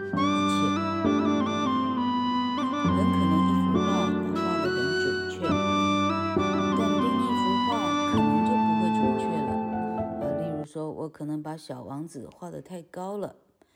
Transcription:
Already playing: G2 G3 A3 B3
0.13 G2 D4 D6
0.76 E4 E6
1.04 A3 D4 G4 D6
1.19 E4 E6
1.25 D4 D6
1.41 C4 C6
1.46 D4 D6
1.65 C4 C6
1.97 B3 B5
2.57 D4 D6
2.62 C4 C6
2.72 D4 D6
2.84 F#2
2.89 C4 C6
3.74 A3 D4 F#4 D6
4.34 E4 E6
4.64 F#4 F#6
5.42 E4 E6
5.49 G2 D4 D6
6.09 E4 E6
6.36 G3 D4 F#4 D6
6.53 E4 E6
6.59 D4 D6
6.72 C4 C6
6.79 D4 D6
6.99 C4 C6
7.27 B3 B5
7.71 D4 D6
8.13 A2 A3
8.18 A5
9.03 A3 C4 G4
9.48 G5
9.73 F#5
9.98 E5
10.21 D5

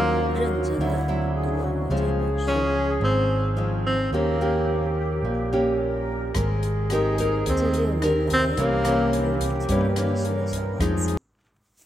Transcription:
Already playing: D#2 D#3 F#3 A#3 C#4 F4
0.22 F#4
0.78 D2 D3 F#3 C4 E4
1.08 F#3 C4 E4
1.34 G#4
1.63 F#4
1.89 C#2 C#3 F3 G#3 C4 G#4
2.47 F3 G#3 C#4
3.00 G#1 G#2 C4
3.57 F3 G#3 C4
3.86 C4
4.11 D#2 D#3 A#3 C#4 G4
4.41 A#3 C#4 G4
5.22 A#1 A#2
5.53 A#3 C#4 G4
5.78 A#4
6.34 G#1 G#3 C4 G#4 A#4, kick, cross-stick, closed hi-hat
6.63 closed hi-hat
6.90 C4 D#4 G4 A#4, cross-stick, closed hi-hat
7.18 C4 A#4, kick, closed hi-hat
7.46 D#2 D#3 C4, kick, closed hi-hat
7.74 closed hi-hat
8.02 C4 G4 A#4, cross-stick, closed hi-hat
8.30 C4, kick, closed hi-hat
8.57 C2 C3 E3 A#3 C#4 G4, kick, closed hi-hat
8.85 E3 A#3 C#4, cross-stick, closed hi-hat
9.13 G4, closed hi-hat
9.41 kick, closed hi-hat
9.68 G2 E3 A#3 C#4, kick, closed hi-hat
9.96 E3 A#3 C#4, cross-stick, closed hi-hat
10.23 A#4, closed hi-hat
10.52 kick, closed hi-hat
10.79 F2 F3 G#3 D#4 G#4, kick, cross-stick, closed hi-hat
11.08 closed hi-hat

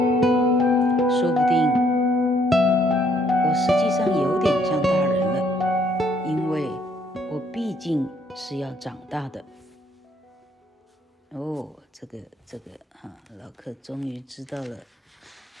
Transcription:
Already playing: B3 A4 F#5
0.22 B3 B4
0.60 G5
0.99 B4
1.36 F#5
1.75 B3
2.52 F#3 E5
2.91 G5
3.29 F#5
3.69 D5
4.06 F#4
4.45 C#5
4.83 F#3 C#5
5.22 G5
5.61 F#5
6.00 A4
6.37 F#4
7.15 B3 C#5
7.54 G5
7.93 B4
8.30 B4 F#5
8.70 B3
9.09 G#4
9.47 B3 F#4
10.04 E5
10.23 B4 F#5
10.42 F#4
10.61 G#4
10.80 A4
11.00 B3 B4
11.20 F#4
11.38 G#4
11.58 F#4

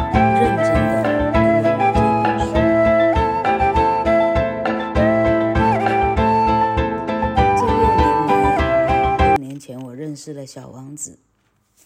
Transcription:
Already playing: E2
0.00 E4 A4 A5
0.12 A2 E4 G4 A4 C5 G5, bombo low
0.43 G3 C4 E4 A4 C5 G5, bombo low
0.57 E4 E5 G5
0.62 E4 A4
0.74 A2 E4 G4 A4 C5 G5, bombo low
0.97 E4 E5
1.03 G3 C4 D4 E4 A4 C5 D5 G5, bombo rim
1.19 E4 A4 G5, bombo low
1.32 A2 E4 A4 B4 E5 G#5, bombo low
1.63 B3 E4 G#4 B4 E5 G#5
1.78 E4 G4 B4 G5 G#5
1.93 A2 E4 G#4 B4 E5 G#5, bombo low
2.25 G#3 B3 E4 B4 E5 G#5, bombo rim
2.40 E4 B4 G#5, bombo low
2.53 A2 E4 A4 C5 E5 A5, bombo low
2.85 A3 C4 E4 C5 E5 A5, bombo low
3.00 E4 C5 A5
3.13 E2 E4 A4 C5 E5 A5, bombo low
3.44 A3 C4 E4 G4 C5 E5 G5 A5, bombo rim
3.59 E4 G4 C5 G5 A5, bombo low
3.73 E2 E4 A4 C5 E5 A5, bombo low
4.05 A3 C4 E4 C5 E5 A5, bombo low
4.20 E4 C5 A5
4.35 E2 E4 A4 C5 E5 A5, bombo low
4.65 A3 C4 E4 C5 E5 A5, bombo rim
4.80 E4 C5 A5
4.95 A2 E4 G4 A4 C5 E5 G5, bombo low
5.24 G3 C4 E4 A4 C5 G5, bombo low
5.40 E4 A4 G5
5.55 A2 E4 G4 A4 C5 G5 A5, bombo low
5.72 G4 E5 G5
5.80 G4 G5
5.85 G3 C4 E4 G4 A4 C5 G5, bombo rim
5.90 G5
6.01 E4 A4 G5, bombo low
6.16 A2 E4 A4 C5 E5 A5, bombo low
6.46 A3 C4 E4 C5 E5 A5, bombo low
6.61 E4 C5 A5
6.77 E2 E4 A4 C5 E5 A5, bombo low
7.07 A3 C4 E4 C5 E5 A5
7.22 E4 C5 A5, bombo low
7.36 G2 G4 B4 D5 G5 B5, bombo low
7.60 B4 B5
7.66 G3 B3 D4 A4 B4 D5 G5 A5 B5, bombo low
7.83 B4 D5 B5, bombo low
7.98 D3 G4 B4 D5 G5 B5, bombo low
8.28 G3 B3 D4 G4 B4 D5 G5 B5
8.43 B4 D5 B5, bombo low
8.57 C3 E4 G4 C5 E5 C6, bombo low
8.87 G3 C4 E4 G4 C5 E5 G5 C6, bombo low
9.03 E4 E5 C6, bombo low
9.18 G2 E4 G4 C5 E5 G5 C6, bombo low

